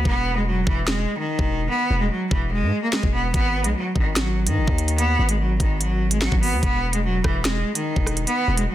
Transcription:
0.05 E1 B3, kick
0.36 G#3
0.47 F#3
0.67 E1 E3, kick
0.87 G#3, snare
1.18 D#3
1.39 E1, kick
1.70 B3
1.90 E1
2.00 G#3
2.11 F#3
2.31 E1 E3, kick
2.52 G#3
2.62 G#2
2.83 A#3
2.93 G#3, snare
3.03 E1, kick
3.14 B3
3.34 G#1 B3, kick, closed hi-hat
3.64 B1 G#3, closed hi-hat
3.75 F#3
3.96 G#1 D#3, kick
4.16 F#3, snare, closed hi-hat
4.47 G#2 D#3, closed hi-hat
4.57 G#1
4.68 D#2, kick
4.78 closed hi-hat
4.88 closed hi-hat
4.98 B3, closed hi-hat
5.19 G#1
5.29 G#3, closed hi-hat
5.40 F#3
5.60 G#1 D#3, kick, closed hi-hat
5.81 F#3, closed hi-hat
6.11 G#3, closed hi-hat
6.22 F#3, snare
6.32 G#1, kick
6.42 B3, open hi-hat
6.53 D#2
6.63 E1 B3, kick, closed hi-hat
6.93 G#3, closed hi-hat
7.04 F#3
7.24 E1 E3, kick, cross-stick
7.45 G#3, snare, closed hi-hat
7.75 D#3, closed hi-hat
7.96 E1, kick
8.07 cross-stick, closed hi-hat
8.17 closed hi-hat
8.27 B3, closed hi-hat
8.48 E1
8.57 G#3, closed hi-hat
8.68 F#3

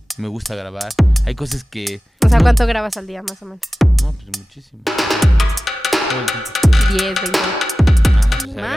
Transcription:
0.10 closed hi-hat
0.46 closed hi-hat
0.81 closed hi-hat
0.91 closed hi-hat
0.99 kick
1.16 closed hi-hat
1.52 closed hi-hat
1.87 closed hi-hat
2.22 kick, closed hi-hat
2.32 closed hi-hat
2.40 kick
2.57 closed hi-hat
2.93 closed hi-hat
3.28 closed hi-hat
3.63 closed hi-hat
3.73 closed hi-hat
3.81 kick
3.99 closed hi-hat
4.34 closed hi-hat
4.87 snare
4.98 snare
5.10 snare
5.22 kick, closed hi-hat, struck metal
5.40 closed hi-hat, struck metal
5.49 shaker
5.57 closed hi-hat
5.67 struck metal
5.85 closed hi-hat, struck metal
5.93 snare, closed hi-hat
6.10 struck metal
6.28 closed hi-hat, struck metal
6.46 shaker
6.55 closed hi-hat, struck metal
6.63 kick, closed hi-hat
6.73 struck metal
6.75 struck metal
6.77 struck metal
6.79 closed hi-hat, struck metal
6.81 struck metal
6.83 struck metal
6.86 struck metal
6.88 struck metal, shaker
6.99 closed hi-hat, struck metal
7.16 struck metal
7.26 closed hi-hat
7.34 snare, closed hi-hat
7.44 struck metal
7.61 struck metal
7.70 closed hi-hat
7.79 kick
7.87 kick, struck metal
7.97 closed hi-hat
8.05 kick, closed hi-hat, struck metal
8.22 closed hi-hat
8.32 struck metal, shaker
8.40 closed hi-hat

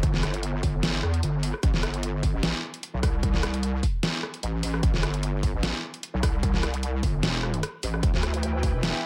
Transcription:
Already playing: G1
0.03 kick, closed hi-hat
0.14 snare
0.23 G1, cross-stick, closed hi-hat
0.34 closed hi-hat
0.43 closed hi-hat
0.63 G1, kick, open hi-hat
0.83 snare, closed hi-hat
1.03 E2, cross-stick
1.14 closed hi-hat
1.23 G1, closed hi-hat
1.43 open hi-hat
1.54 cross-stick
1.63 A1, kick, closed hi-hat
1.74 G1, snare
1.83 cross-stick, closed hi-hat
1.94 closed hi-hat
2.03 closed hi-hat
2.23 kick, open hi-hat
2.34 A1
2.43 snare, closed hi-hat
2.74 closed hi-hat
2.83 closed hi-hat
2.94 B1
3.03 C2, kick, cross-stick, open hi-hat
3.23 kick, closed hi-hat
3.34 snare
3.43 C2, cross-stick, closed hi-hat
3.54 closed hi-hat
3.63 closed hi-hat
3.83 kick, open hi-hat
4.03 snare, closed hi-hat
4.23 cross-stick
4.34 closed hi-hat
4.43 A1, closed hi-hat
4.63 A1, open hi-hat
4.74 cross-stick
4.83 A1, kick, closed hi-hat
4.94 G1, snare
5.03 cross-stick, closed hi-hat
5.14 closed hi-hat
5.23 closed hi-hat
5.43 kick, open hi-hat
5.54 A1
5.63 snare, closed hi-hat
5.94 closed hi-hat
6.03 closed hi-hat
6.14 B1
6.23 C2, kick, cross-stick, open hi-hat
6.43 kick, closed hi-hat
6.54 snare
6.63 C2, cross-stick, closed hi-hat
6.74 closed hi-hat
6.83 closed hi-hat
7.03 G1, kick, open hi-hat
7.23 E1, snare, closed hi-hat
7.43 cross-stick
7.54 closed hi-hat
7.63 cross-stick, closed hi-hat
7.83 A1, open hi-hat
7.94 cross-stick
8.03 E1 E3 E4 B4 G5, kick, closed hi-hat
8.14 D2, snare
8.23 cross-stick, closed hi-hat
8.34 closed hi-hat
8.43 closed hi-hat
8.63 kick, open hi-hat
8.74 E1
8.83 snare, closed hi-hat

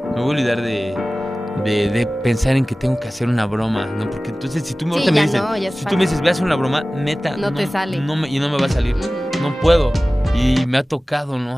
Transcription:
Already playing: D5
0.03 G2 D3 F3 A#3 C4 A4
0.96 G2 D3 F3 A#3 A4
1.57 G2 D3 F3 A#3 A4 C5
2.21 A#4
2.83 D5
3.74 F3 C4 D#4 G4 A#4
4.04 F3 C4 D#4 G4 A#4
4.97 G2 D3 F3 A#3 C4 A4
5.90 G2 D3 F3 A#3 A4
6.52 G2 D3 F3 A#3 A4
8.59 snare
8.69 F1 F3 C4 D#4 G4 A#4, kick, closed hi-hat
8.99 F3 G3 C4 D#4 G4 A#4 C5, shaker
9.31 C4 C5, cross-stick, snare, closed hi-hat
9.62 F1 D5, kick, shaker
9.92 G1 G2 D3 F3 A#3 C4 A4 A#4, kick, closed hi-hat
10.25 F1 G3 G4, kick, shaker
10.56 cross-stick, snare, closed hi-hat

